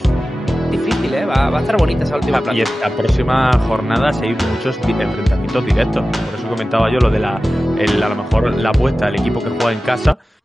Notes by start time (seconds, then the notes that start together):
Already playing: B5
0.04 E1 G#3 B3 D4 E4 F#4 G#4 D5 E5, kick, closed hi-hat
0.48 E1 E4, closed hi-hat
0.70 G#3 B3 D4 E4 F#4
0.91 B1, clap, closed hi-hat
1.34 E1 G#3 B3 D4 E4 F#4, kick, closed hi-hat
1.58 G#4
1.78 E1 G#4, kick, closed hi-hat
2.00 G#3 B3 D4 E4 F#4
2.21 B1 G#3 B3 D4 E4 F#4 G#4, closed hi-hat
2.44 G#3 B3 D4 E4 F#4, closed hi-hat
2.65 G#4, clap, closed hi-hat
2.87 G#3 B3 D4 E4 F#4
3.09 E1, kick, closed hi-hat
3.31 G#1
3.51 A1 A3 B3 C#4 E4 F#4 A4 C#5 F#5, kick, closed hi-hat
3.96 A1, closed hi-hat
4.17 A3 B3 C#4 E4 F#4, muted slap bass stroke
4.39 E2 B4, clap, closed hi-hat
4.82 A1 A3 B3 C#4 E4 F#4 A4, closed hi-hat
5.26 kick, closed hi-hat
5.48 A3 B3 C#4 E4 F#4, clap
5.69 A1 A3 B3 C#4 E4 F#4, kick, closed hi-hat
5.91 A3 B3 C#4 E4 F#4, closed hi-hat
6.14 clap, closed hi-hat
6.35 A3 B3 C#4 E4 F#4
6.57 closed hi-hat
6.79 A1
6.99 E1 G#3 B3 D4 E4 F#4 G#4 D5 E5, kick, closed hi-hat
7.43 E1 E4, closed hi-hat
7.66 G#3 B3 D4 E4 F#4
7.87 B1, clap, closed hi-hat
8.30 E1 G#3 B3 D4 E4 F#4, kick, closed hi-hat
8.53 G#4
8.74 E1 G#4, kick, closed hi-hat
8.96 G#3 B3 D4 E4 F#4
9.17 B1 G#3 B3 D4 E4 F#4 G#4, closed hi-hat
9.40 G#3 B3 D4 E4 F#4, closed hi-hat
9.61 clap, closed hi-hat
9.83 G#3 B3 D4 E4 F#4
10.05 E1, kick, closed hi-hat